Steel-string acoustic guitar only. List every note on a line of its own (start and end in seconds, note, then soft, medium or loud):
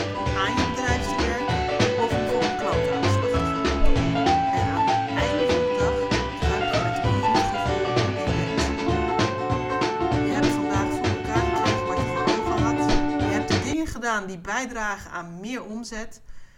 0.00 0.15 G3 medium
0.00 0.15 D4 medium
0.00 0.15 G4 medium
0.00 0.13 B4 medium
0.15 0.25 D4 soft
0.15 0.26 G4 medium
0.15 0.26 B4 medium
0.26 0.46 G3 loud
0.26 0.46 D4 loud
0.26 0.45 G4 loud
0.26 0.43 B4 loud
0.45 0.56 D4 medium
0.45 0.57 G4 medium
0.45 0.56 B4 medium
0.56 0.76 G3 medium
0.56 0.77 D4 medium
0.56 0.76 G4 medium
0.56 0.74 B4 medium
0.75 0.86 D4 medium
0.75 0.87 G4 medium
0.75 0.87 B4 medium
0.87 1.07 G3 medium
0.87 1.07 D4 loud
0.87 1.06 G4 loud
0.87 1.05 B4 medium
1.06 1.18 D4 medium
1.06 1.18 G4 medium
1.06 1.18 B4 medium
1.17 1.38 G3 medium
1.17 1.38 D4 medium
1.17 1.38 G4 medium
1.17 1.36 B4 medium
1.37 1.48 D4 medium
1.37 1.50 G4 medium
1.37 1.49 B4 medium
1.48 1.69 D3 medium
1.48 1.69 A3 medium
1.48 1.69 D4 medium
1.48 1.69 F#4 medium
1.48 1.67 A4 loud
1.68 1.79 D4 soft
1.68 1.80 F#4 medium
1.68 1.80 A4 medium
1.79 1.99 A3 medium
1.79 2.00 D4 medium
1.79 1.99 F#4 medium
1.79 1.98 A4 medium
1.99 2.10 D4 soft
1.99 2.10 F#4 medium
1.99 2.10 A4 medium
2.09 2.30 D3 medium
2.09 2.30 A3 medium
2.09 2.31 D4 medium
2.09 2.31 F#4 medium
2.09 2.29 A4 medium
2.30 2.41 D4 medium
2.30 2.42 F#4 soft
2.30 2.41 A4 medium
2.40 2.61 A3 medium
2.40 2.61 D4 medium
2.40 2.61 F#4 medium
2.40 2.60 A4 medium
2.61 2.72 D4 soft
2.61 2.73 F#4 medium
2.61 2.72 A4 medium
2.71 2.91 A2 medium
2.71 2.92 E3 loud
2.71 2.92 A3 loud
2.71 2.92 C#4 loud
2.71 2.91 E4 medium
2.71 2.90 A4 loud
2.91 3.01 A3 soft
2.91 3.02 C#4 soft
2.91 3.03 E4 soft
2.91 3.03 A4 medium
3.02 3.23 A3 medium
3.02 3.23 C#4 medium
3.02 3.22 E4 medium
3.02 3.21 A4 medium
3.22 3.33 A3 soft
3.22 3.34 C#4 soft
3.22 3.34 E4 medium
3.22 3.33 A4 medium
3.34 3.54 A2 medium
3.34 3.54 E3 medium
3.34 3.54 A3 medium
3.34 3.54 C#4 medium
3.34 3.54 E4 medium
3.34 3.52 A4 medium
3.54 3.64 A3 soft
3.54 3.64 C#4 medium
3.54 3.65 E4 soft
3.54 3.65 A4 medium
3.65 3.85 A3 medium
3.65 3.85 C#4 medium
3.65 3.84 E4 medium
3.65 3.83 A4 medium
3.84 3.95 A3 medium
3.84 3.96 C#4 medium
3.84 3.96 E4 medium
3.84 3.95 A4 medium
3.95 4.15 A2 loud
3.95 4.16 E3 loud
3.95 4.16 A3 loud
3.95 4.16 C#4 loud
3.95 4.15 E4 loud
3.95 4.14 A4 loud
4.15 4.25 A3 soft
4.15 4.27 C#4 medium
4.15 4.27 E4 medium
4.15 4.26 A4 medium
4.28 4.47 C#4 medium
4.28 4.46 E4 medium
4.28 4.45 A4 medium
4.46 4.56 A3 medium
4.46 4.57 C#4 soft
4.46 4.57 E4 medium
4.46 4.57 A4 medium
4.57 4.77 A2 medium
4.57 4.77 E3 medium
4.57 4.77 A3 medium
4.57 4.77 C#4 loud
4.57 4.76 E4 loud
4.57 4.75 A4 medium
4.76 4.86 A3 soft
4.76 4.87 C#4 soft
4.76 4.88 E4 medium
4.76 4.88 A4 medium
4.87 5.07 A3 medium
4.87 5.08 C#4 medium
4.87 5.07 E4 medium
4.87 5.05 A4 medium
5.07 5.17 A3 soft
5.07 5.19 C#4 medium
5.07 5.19 E4 medium
5.07 5.18 A4 medium
5.18 5.38 G3 medium
5.18 5.39 D4 medium
5.18 5.38 G4 medium
5.18 5.36 B4 loud
5.37 5.49 D4 soft
5.37 5.50 G4 medium
5.37 5.49 B4 medium
5.49 5.69 G3 medium
5.49 5.70 D4 medium
5.49 5.68 G4 medium
5.49 5.66 B4 medium
5.67 5.78 D4 soft
5.67 5.79 G4 soft
5.67 5.79 B4 medium
5.78 5.99 G3 medium
5.78 5.99 D4 loud
5.78 6.00 G4 loud
5.78 5.98 B4 loud
5.99 6.10 D4 soft
5.99 6.11 G4 medium
5.99 6.11 B4 medium
6.09 6.30 G3 medium
6.09 6.31 D4 medium
6.09 6.30 G4 medium
6.09 6.28 B4 medium
6.29 6.40 D4 medium
6.29 6.42 G4 medium
6.29 6.41 B4 medium
6.40 6.61 D3 loud
6.40 6.62 A3 loud
6.40 6.62 D4 loud
6.40 6.60 F#4 loud
6.40 6.59 A4 loud
6.60 6.71 D4 soft
6.60 6.72 F#4 medium
6.60 6.72 A4 medium
6.71 6.92 A3 medium
6.71 6.92 D4 medium
6.71 6.91 F#4 medium
6.71 6.89 A4 medium
6.90 7.02 D4 medium
6.90 7.04 F#4 medium
6.90 7.03 A4 medium
7.02 7.23 G3 medium
7.02 7.23 D4 medium
7.02 7.23 G4 medium
7.02 7.21 B4 loud
7.22 7.33 D4 soft
7.22 7.35 G4 medium
7.22 7.34 B4 medium
7.34 7.54 G3 medium
7.34 7.54 D4 medium
7.34 7.55 G4 medium
7.34 7.54 B4 medium
7.55 7.66 D4 soft
7.55 7.66 G4 medium
7.55 7.66 B4 medium
7.66 7.86 D3 loud
7.66 7.86 A3 medium
7.66 7.86 D4 medium
7.66 7.85 F#4 loud
7.66 7.84 A4 loud
7.85 7.96 D4 soft
7.85 7.96 F#4 soft
7.85 7.96 A4 medium
7.95 8.16 A3 medium
7.95 8.16 D4 medium
7.95 8.16 F#4 medium
7.95 8.14 A4 medium
8.16 8.28 D4 soft
8.16 8.28 F#4 soft
8.16 8.27 A4 medium
8.27 8.47 A2 loud
8.27 8.47 E3 medium
8.27 8.47 A3 medium
8.27 8.47 C#4 loud
8.27 8.47 E4 loud
8.27 8.46 A4 loud
8.47 8.57 A3 medium
8.47 8.57 C#4 medium
8.47 8.59 E4 medium
8.47 8.58 A4 medium
8.58 8.78 A3 medium
8.58 8.78 C#4 medium
8.58 8.77 E4 medium
8.58 8.76 A4 medium
8.77 8.88 A3 medium
8.77 8.89 C#4 medium
8.77 8.89 E4 medium
8.77 8.88 A4 medium
8.88 9.08 D3 medium
8.88 9.09 A3 medium
8.88 9.09 D4 loud
8.88 9.08 F#4 medium
8.88 9.06 A4 loud
9.08 9.18 D4 soft
9.08 9.19 F#4 soft
9.08 9.19 A4 medium
9.19 9.39 A3 medium
9.19 9.39 D4 medium
9.19 9.39 F#4 medium
9.19 9.37 A4 medium
9.38 9.50 D4 medium
9.38 9.50 F#4 soft
9.38 9.50 A4 medium
9.50 9.70 D3 medium
9.50 9.70 A3 medium
9.50 9.70 D4 medium
9.50 9.70 F#4 medium
9.50 9.68 A4 medium
9.69 9.81 D4 soft
9.69 9.81 F#4 medium
9.69 9.81 A4 medium
9.80 10.01 A3 medium
9.80 10.01 D4 medium
9.80 10.01 F#4 medium
9.80 9.99 A4 medium
10.00 10.11 D4 soft
10.00 10.12 F#4 soft
10.00 10.12 A4 medium
10.12 10.32 D3 medium
10.12 10.32 A3 medium
10.12 10.32 D4 loud
10.12 10.32 F#4 loud
10.12 10.30 A4 loud
10.31 10.42 D4 soft
10.31 10.43 F#4 medium
10.31 10.43 A4 soft
10.42 10.62 A3 medium
10.42 10.63 D4 medium
10.42 10.62 F#4 medium
10.42 10.61 A4 medium
10.62 10.73 D4 medium
10.62 10.73 F#4 medium
10.62 10.73 A4 medium
10.73 10.93 D3 medium
10.73 10.93 A3 medium
10.73 10.94 D4 medium
10.73 10.94 F#4 medium
10.73 10.92 A4 loud
10.93 11.04 D4 soft
10.93 11.05 F#4 medium
10.93 11.04 A4 medium
11.04 11.24 A3 medium
11.04 11.25 D4 medium
11.04 11.24 F#4 medium
11.04 11.22 A4 medium
11.24 11.35 D4 medium
11.24 11.35 F#4 medium
11.24 11.35 A4 medium
11.35 11.55 D3 medium
11.35 11.56 A3 medium
11.35 11.56 D4 medium
11.35 11.54 F#4 loud
11.35 11.53 A4 loud
11.54 11.65 D4 soft
11.54 11.66 F#4 medium
11.54 11.66 A4 medium
11.66 11.86 A3 medium
11.66 11.86 D4 medium
11.66 11.86 F#4 medium
11.66 11.84 A4 medium
11.85 11.96 D4 soft
11.85 11.97 F#4 medium
11.85 11.97 A4 medium
11.96 12.16 D3 medium
11.96 12.16 A3 medium
11.96 12.17 D4 medium
11.96 12.17 F#4 medium
11.96 12.15 A4 loud
12.16 12.27 D4 soft
12.16 12.28 F#4 soft
12.16 12.27 A4 medium
12.27 12.47 A3 medium
12.27 12.48 D4 medium
12.27 12.47 F#4 medium
12.27 12.45 A4 medium
12.46 12.57 D4 soft
12.46 12.58 F#4 medium
12.46 12.58 A4 medium
12.57 12.77 D3 loud
12.57 12.78 A3 loud
12.57 12.78 D4 medium
12.57 12.76 F#4 medium
12.57 12.75 A4 loud
12.76 12.89 D4 soft
12.76 12.89 F#4 soft
12.76 12.88 A4 medium
12.89 13.09 A3 medium
12.89 13.09 D4 medium
12.89 13.09 F#4 medium
12.89 13.06 A4 medium
13.08 13.20 D4 soft
13.08 13.20 F#4 soft
13.08 13.19 A4 medium
13.20 13.40 D3 loud
13.20 13.40 A3 loud
13.20 13.41 D4 loud
13.20 13.40 F#4 loud
13.20 13.38 A4 loud
13.39 13.51 D4 soft
13.39 13.51 F#4 medium
13.39 13.51 A4 medium
13.50 13.70 A3 medium
13.50 13.71 D4 medium
13.50 13.71 F#4 medium
13.50 13.69 A4 medium
13.70 13.73 A4 medium